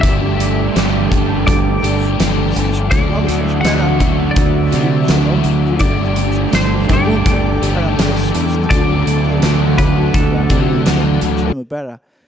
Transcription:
Already playing: D6
0.01 G1 G3 A3 D4 G4 A4 E5 G5, kick, closed hi-hat
0.40 closed hi-hat
0.74 G1 G3 A3 D4 G4, snare, closed hi-hat
1.10 G1 A3 D4 G4, kick, closed hi-hat
1.47 G1 D5, kick, closed hi-hat
1.83 G1 A3 D4 G4, closed hi-hat
2.18 G1 G3 A3 D4 G4, snare, closed hi-hat
2.56 G1, closed hi-hat
2.89 D2 D3 F#3 A3 D4 F#4 D5 E5, kick, closed hi-hat
3.29 D2, closed hi-hat
3.47 C5
3.61 D2 F#3 A3 D4 F#5, closed hi-hat
3.65 F#4, snare
3.99 A3 D4 F#4, kick, closed hi-hat
4.31 D5
4.36 D2, kick, closed hi-hat
4.71 C3 A3 D4 F#4, snare, closed hi-hat
5.07 D2 F#3 A3 D4 F#4, snare, closed hi-hat
5.44 D2, closed hi-hat
5.77 G1 G3 A3 D4 A4 D5 G5 D6, kick, closed hi-hat
5.82 G4
6.16 closed hi-hat
6.52 G1 G3 A3 D4 G4 C5, snare, closed hi-hat
6.89 G1 A3 D4 G4, kick, closed hi-hat
6.93 D5
7.26 G1, kick, closed hi-hat
7.62 G1 A3 D4 G4, closed hi-hat
7.97 G1 G3 A3 D4 G4, snare, closed hi-hat
8.35 E2, closed hi-hat
8.67 D2 D3 F#3 A3 D5 F#5, kick
8.71 D4 F#4, closed hi-hat
9.07 D2, closed hi-hat
9.42 D2 F#3 A3 D4 F#4, snare, closed hi-hat
9.78 A3 D4 F#4 B4, kick, closed hi-hat
10.14 D2 A4, kick, closed hi-hat
10.49 C3 A3 D4 F#4, kick, closed hi-hat
10.84 D2 F#3 A3 D4 F#4, snare, closed hi-hat
11.21 D2, closed hi-hat

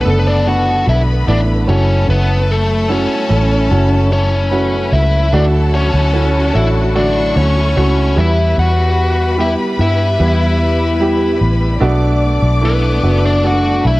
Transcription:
Already playing: B2 D3 A3 B3 D4 E4 F#4 A4 A5
0.01 A3 B3 B4
0.05 F#1 D4 A4
0.10 A4
0.19 B4
0.28 D4 D5
0.46 A3 B3 D4 F#4 F#5
0.87 B1 E4 B4 E5 B5
1.27 A1 A3 B3 D4 E4 D5
1.67 F#1 F#3 A3 C#4 E4 F#4 A4 C#5 A5
2.09 F#1 B3 B4
2.51 A3 A4
2.89 A3 C#4 E4 F#4 C#5
2.93 C#4
3.29 A1 A3 C#4 E4 A4
3.70 F#1 A3 C#4 E4 F#4
4.13 C#4 C#5
4.51 A3 C#4 E4 F#4 B4 B5
4.92 C#2 E4 E5
5.32 D2 D3 F#3 A3 D4 F#4 A4 D5 A5
5.75 C#4 C#5
5.94 D2
6.13 A3 C#4 E4 F#4
6.53 A1 A3 C#4 D4 E4 A4 E5
6.94 D3 A3 D4 F#4 A4 D5 C#6
7.36 D2 C#4 C#5
7.76 C#2 A3 C#4 F#4 C#5
8.16 E2 E3 G3 B3 E4 B4 E5 B5
8.58 E2 F#4 F#5
9.38 G3 B3 E4 G4 E5
9.42 E4
9.78 G2 G3 B3 E4 G4 E5
10.19 E2 G3 B3 E4 G4
11.00 G3 B3 E4 G4
11.41 A1
11.81 B1 B2 A3 B3 D4 F#4 D5 D6
12.43 B1
12.62 A3 B3 D4 E4 B4
13.03 F#1 A3 B3 D4 F#4
13.26 D4 D5
13.43 A3 B3 D4 F#4 F#5
13.84 B1 E4 B4 E5 B5

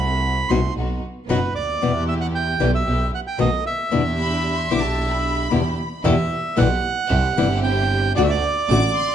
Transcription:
Already playing: C2 A3 C4 F#4 B5
0.49 C2 B2 F#3 A3 B3 C4 D#4 F#4 C6
0.76 B1 B3 D#4 F#4
1.28 F#1 B2 F#3 B3 D#4 F#4 B4
1.55 D2 D5
1.81 E2 B2 E3 G3 B3 E4 G4
2.08 E5
2.21 F#5
2.35 G5
2.60 B1 B2 E3 G3 B3 E4 G4
2.75 E5
2.86 B1 B3 E4 G4
3.15 F#5
3.27 G5
3.38 B1 B2 D#3 A3 B3 D#4 F#4 A4 D#5
3.66 E5
3.91 E2 B2 D3 G3 B3 D4 E4 G4
4.18 B5
4.58 C6
4.71 B1 B2 D3 G3 B3 D4 E4 G4 D6
4.84 A5
5.10 B5
5.51 E2 B2 D3 G3 B3 D4 E4 G4
6.04 E2 B2 E3 G3 B3 E4 G4 E5
6.57 B1 B2 E3 G3 B3 E4 G4 F#5
7.10 C2 C4 E4 G4
7.37 G1 C3 E3 G3 C4 E4 G4
7.63 G5
8.16 D2 D3 A3 D4 F#4 D5
8.24 E5
8.30 D5
8.69 A1 D3 A3 D4 F#4 D6
8.96 C6

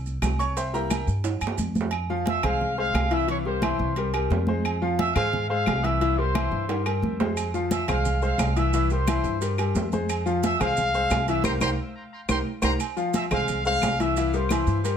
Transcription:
Already playing: C2
0.06 high conga, maracas
0.22 C2, high conga, low timbale, low agogo, claves, maracas
0.39 C#5 C#6, high conga, low agogo, maracas
0.57 C5 E5 G5 C6, high conga, low agogo, maracas
0.73 G3 A#3 E4 A#4 E5 G5 A#5, high conga, maracas
0.90 high conga, low timbale, low agogo, claves, maracas
1.07 G2, high conga, maracas
1.24 high conga, high timbale, low agogo, maracas
1.41 G2, high conga, low agogo, claves, maracas
1.47 low timbale
1.58 F2, high conga, maracas
1.75 high conga, maracas
1.81 low timbale
1.91 high conga, low agogo, claves
2.10 F3 F4 F5, high conga
2.26 E5 E6, high conga, low timbale, low agogo
2.43 C2 G#3 G#4 C5 F5, high conga, low conga, low agogo, claves
2.61 high conga, low conga
2.78 G#3 G#4 C5 F5, high conga
2.94 C2, high conga, low timbale, low agogo, claves
3.11 E3 E4 E5 E6, high conga, low agogo
3.28 E3 E4 C#5 E5 C#6, high conga, low agogo
3.45 G3 G4 A#4 C5 C6, high conga
3.62 E3 E4 E5, high conga, low timbale, low agogo, claves
3.79 C2, high conga
3.96 G3 G4 A#4, high conga, low agogo
4.14 G3 G4 A#4, high conga, low agogo, claves
4.30 F2, high conga, low timbale
4.47 G#3 G#4 C5, high conga
4.65 high conga, low agogo, claves
4.82 F3 F4 F5, high conga
4.98 E5 E6, high conga, low timbale, low agogo
5.14 G#2 G#3 G#4 C5 F5, high conga, low conga, low agogo, claves
5.33 high conga, low conga
5.49 G#3 G#4 C5 F5, high conga
5.66 C2, high conga, low timbale, low agogo, claves
5.83 E3 E4 E5 E6, high conga, low agogo
6.01 E3 E4 E5, high conga, low agogo
6.18 G3 G4 A#4 C5 C6, high conga
6.34 E3 E4 E5, high conga, low timbale, low agogo, claves
6.51 G2, high conga
6.68 G3 G4 A#4, high conga, high timbale, low agogo
6.85 G3 G4 A#4, high conga, low agogo, claves
7.02 F2, high conga
7.20 G#3 G#4 C5, high conga, low timbale
7.37 high conga, low agogo, claves, maracas
7.54 F3 F4 F5, high conga, maracas
7.71 E5 E6, high conga, low timbale, low agogo, maracas
7.88 C2 G#3 G#4 C5 F5, high conga, low conga, low agogo, claves, maracas
8.05 high conga, low conga, maracas
8.22 G#3 G#4 C5 F5, high conga, maracas
8.38 C2, high conga, low timbale, low agogo, claves, maracas
8.56 E3 E4 E5 E6, high conga, low agogo, maracas
8.73 E3 E4 E5, high conga, low agogo, maracas
8.90 G3 G4 A#4 C5 C6, high conga, maracas
9.07 E3 E4 E5, high conga, low timbale, low agogo, claves, maracas
9.24 G2, high conga, maracas
9.41 G3 G4 A#4, high conga, low agogo, maracas
9.58 G3 G4 A#4, high conga, low agogo, claves, maracas
9.75 F2, high conga, low timbale, maracas
9.92 G#3 G#4 C5, high conga, maracas
10.09 high conga, low agogo, claves, maracas
10.26 F3 F4 F5, high conga, maracas
10.43 E5 E6, high conga, low timbale, low agogo, maracas
10.60 C2 G#3 G#4 C5 F5, high conga, low conga, low agogo, claves, maracas
10.77 high conga, low conga, maracas
10.94 G#3 G#4 C5, high conga, maracas
11.10 C2, high conga, low timbale, low agogo, claves, maracas
11.28 E3 E4 E5 E6, high conga, low agogo, maracas
11.44 C2 G4 A#4 C5 G5 A#5 C6, high conga, high timbale, claves, maracas
11.60 C2 G4 A#4 C5 G5 A#5 C6, high conga, high timbale, claves, maracas
12.28 C2 G4 A#4 C5 G5 A#5 C6, high conga, high timbale, claves, maracas
12.62 C2 G4 A#4 C5 G5 A#5 C6, high conga, high timbale, claves, maracas
12.80 high conga, low agogo, claves, maracas
12.96 F3 F4 F5, high conga, maracas
13.14 E5 E6, high conga, low timbale, low agogo, maracas
13.31 C2 G#3 G#4 C5 F5, high conga, low conga, low agogo, claves, maracas
13.48 high conga, low conga, maracas
13.65 G#3 G#4 C5 F5, high conga, maracas
13.82 C2, high conga, low timbale, low agogo, claves, maracas
14.00 E3 E4 E5 E6, high conga, low agogo, maracas
14.17 E3 E4 E5, high conga, low agogo, maracas
14.34 G3 G4 A#4 C5 C6, high conga, maracas
14.49 E3 E4 E5, high conga, low timbale, low agogo, claves, maracas
14.67 G2, high conga, maracas
14.84 G3 G4 A#4, high conga, low agogo, maracas

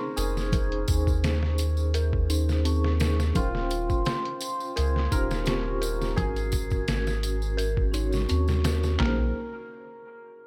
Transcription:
Already playing: C4 C#4 D#4 G#4 A#4 C5 C#6
0.16 F1 G#4 A#4, closed hi-hat, tambourine
0.37 snare, tambourine
0.52 D#4 G#4 A#4, kick, closed hi-hat, tambourine, low conga
0.57 C5
0.72 closed hi-hat
0.88 D#2, kick, closed hi-hat, tambourine
1.07 kick, tambourine
1.24 snare, closed hi-hat, tambourine
1.43 snare
1.58 closed hi-hat, tambourine
1.77 tambourine
1.94 A#4, closed hi-hat, tambourine
2.13 kick
2.29 C#4 D#4 G#4 C5, closed hi-hat, tambourine
2.49 snare, tambourine
2.65 C4 D#4 G#4 C#6, closed hi-hat, tambourine
2.84 snare
3.00 A#4, snare, closed hi-hat, tambourine
3.20 snare, tambourine
3.33 D#1 C#4 F4 A#4 G5, kick, closed hi-hat, tambourine, low conga
3.39 C5
3.55 snare
3.70 closed hi-hat, tambourine
3.90 kick, tambourine
4.05 C5, snare, closed hi-hat, tambourine
4.25 closed hi-hat
4.41 closed hi-hat, tambourine
4.60 tambourine
4.76 C#2 G#4 A#4, closed hi-hat, tambourine
4.96 snare
5.11 D#1 C#4 D#4 F4 G4 A#4 C5, kick, closed hi-hat, tambourine
5.31 snare, tambourine
5.46 C4 F4 G4 C#6, snare, closed hi-hat, tambourine
5.81 A#4, closed hi-hat, tambourine
6.01 snare, tambourine
6.14 G#1 C#4 F#4 G#4 A#4, kick, closed hi-hat, tambourine, low conga
6.20 A#4
6.36 closed hi-hat, tambourine
6.52 kick, closed hi-hat, tambourine
6.71 kick, tambourine
6.88 snare, closed hi-hat, tambourine
7.07 snare, tambourine
7.23 closed hi-hat, tambourine
7.42 tambourine
7.57 A#4, closed hi-hat, tambourine
7.77 kick
7.92 C#4 D#4 F#4 C#5, closed hi-hat, tambourine
8.12 F#4 C#6, snare, tambourine
8.29 D#2 C4, closed hi-hat, tambourine
8.48 snare, tambourine
8.64 A#4, snare, closed hi-hat, tambourine
8.83 snare, tambourine
8.95 C#4 D#4 A#4
9.00 A#1 A#3 G#4, snare, clap, floor tom
9.04 C5

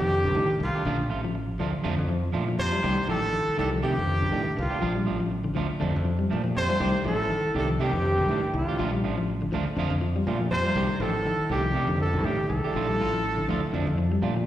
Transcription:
Already playing: G2 G4
0.00 F2 D#3, muted clean electric guitar stroke
0.12 muted clean electric guitar stroke
0.24 C2 D3
0.35 A2 D#3 D4 G4, muted clean electric guitar stroke
0.50 muted clean electric guitar stroke
0.59 C2 D#3 F4, muted clean electric guitar stroke
0.63 F2 F4
0.75 A3 D4 G4
0.85 A#1 D3 F3 A3 D4 F4
0.99 muted clean electric guitar stroke
1.10 A1 F3 A3 F4, muted clean electric guitar stroke
1.24 F3, muted clean electric guitar stroke
1.35 muted clean electric guitar stroke
1.59 D2 F3 A3 D4 F4
1.73 muted clean electric guitar stroke
1.84 F2 D3 F3 A3 D4 F4
1.97 F2, muted clean electric guitar stroke
2.08 F3, muted clean electric guitar stroke
2.33 A#2 F3 A3 D4 F4
2.47 F3, muted clean electric guitar stroke
2.58 F2 C3 C5, muted clean electric guitar stroke
2.72 G3 A3 D4 F4
2.82 C2 D#3 G3 A3 D4 G4
2.97 muted clean electric guitar stroke
3.08 A1 A2 D#3 F3 A3 D4 G4 A4
3.22 muted clean electric guitar stroke
3.32 D#3, muted clean electric guitar stroke
3.48 muted fingered electric bass stroke
3.57 C2 A2 D#3 A3 D4 G4 A4
3.72 F3, muted clean electric guitar stroke
3.82 G2 C3 D#3 A3 G4, muted clean electric guitar stroke
3.96 F2 D#3, muted clean electric guitar stroke
4.07 muted clean electric guitar stroke
4.22 C2 D3
4.31 A2 D#3 A3 D4 G4
4.45 muted clean electric guitar stroke
4.57 C2 F2 F4, muted clean electric guitar stroke
4.70 A3 D4 G4
4.81 A#1 F3 D4 F4, muted clean electric guitar stroke
4.95 G3, muted clean electric guitar stroke
5.06 A1 F3 A3 D4 F4
5.20 F3, muted clean electric guitar stroke
5.31 muted clean electric guitar stroke
5.44 D3
5.55 D2 F3 A3 D4 F4
5.69 muted clean electric guitar stroke
5.80 F2 D3 F3 A3 D4, muted clean electric guitar stroke
5.95 F2, muted clean electric guitar stroke
6.05 F3, muted clean electric guitar stroke
6.19 G3
6.30 A#2 F3 A3 D4
6.44 F3, muted clean electric guitar stroke
6.55 F2 C3 C5, muted clean electric guitar stroke
6.68 G3 A3 D4 F4
6.80 C2 D#3 G3 A3 D4 G4
6.93 muted clean electric guitar stroke
7.04 A1 A2 F3 A3 D4 A4, muted clean electric guitar stroke
7.19 muted clean electric guitar stroke
7.30 D#3, muted clean electric guitar stroke
7.45 muted fingered electric bass stroke
7.54 C2 A2 D#3 A3 D4 G4 A4
7.59 A4
7.68 F3, muted clean electric guitar stroke
7.79 G2 C3 D#3 A3 D4 G4
7.93 F2 D#3, muted clean electric guitar stroke
8.05 muted clean electric guitar stroke
8.18 C2 D3
8.28 A2 D#3 A3 D4 G4
8.44 muted clean electric guitar stroke
8.54 C2 F2 D#3 F4, muted clean electric guitar stroke
8.69 A3 D4 G4
8.79 A#1 F3 A3 D4 F4
8.92 G3, muted clean electric guitar stroke
9.03 A1 F3 A3 D4 F4
9.18 F3, muted clean electric guitar stroke
9.29 muted clean electric guitar stroke
9.42 D3
9.52 D2 F3 A3 D4 F4
9.67 muted clean electric guitar stroke
9.77 F2 D3 F3 A3 D4 F4
9.90 F2, muted clean electric guitar stroke
10.01 F3, muted clean electric guitar stroke
10.16 G3
10.27 A#2 F3 A3 D4 F4
10.40 F3, muted clean electric guitar stroke
10.51 F2 C3 C5, muted clean electric guitar stroke
10.65 G3 A3 D4 F4
10.75 C2 D#3 G3 A3 D4 G4
10.90 muted clean electric guitar stroke
11.00 A1 A2 D#3 F3 A3 D4 G4 A4
11.15 muted clean electric guitar stroke
11.26 D#3, muted clean electric guitar stroke
11.39 muted fingered electric bass stroke
11.50 C2 G2 D#3 A3 D4 G4
11.64 F3, muted clean electric guitar stroke
11.73 C3 D#3 A3 D4 G4
11.87 F2 D3, muted clean electric guitar stroke
12.00 A2 A4, muted clean electric guitar stroke
12.14 C2 D3
12.24 G2 A2 D#3 A3 D4 G4
12.40 muted clean electric guitar stroke
12.49 C2 A2 D#3 A4, muted clean electric guitar stroke
12.64 A3 D4 G4, muted fingered electric bass stroke
12.74 A#1 F3 A3 D4 F4
12.89 G3, muted clean electric guitar stroke
13.00 A1 F3 F4, muted clean electric guitar stroke
13.13 F3, muted clean electric guitar stroke
13.24 muted clean electric guitar stroke
13.37 D3
13.48 D2 F3 A3 D4 F4
13.63 muted clean electric guitar stroke
13.73 F2 D3 F3 A3 D4, muted clean electric guitar stroke
13.87 F2, muted clean electric guitar stroke
13.98 F3, muted clean electric guitar stroke
14.12 G3
14.22 A#2 A3 D4 F4, muted clean electric guitar stroke
14.36 F3, muted clean electric guitar stroke

